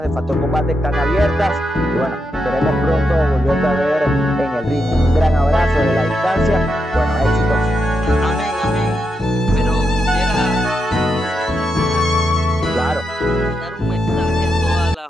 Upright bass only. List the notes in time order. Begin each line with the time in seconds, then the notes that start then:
0.04 E2
0.32 B1
1.18 E2
1.76 B1
2.33 F#1
2.61 C#2
3.47 F#1
4.05 C#2
4.63 A1
4.92 E1
5.79 A1
6.36 E1
6.93 D2
7.21 A1
8.07 D2
8.63 A1
9.19 B1
9.48 F#1
10.34 B1
10.91 F#1
11.48 E2
11.77 E2
12.63 E2
13.21 B1
13.79 A1
14.07 E1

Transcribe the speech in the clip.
de Factor Combate están abiertas y bueno, esperemos pronto volverte a ver en el ring. Un gran abrazo desde la distancia. Bueno, éxitos. Amén, amén. Y, pero quisiera, antes de terminar, eh, Claro. mandar un mensaje a toda la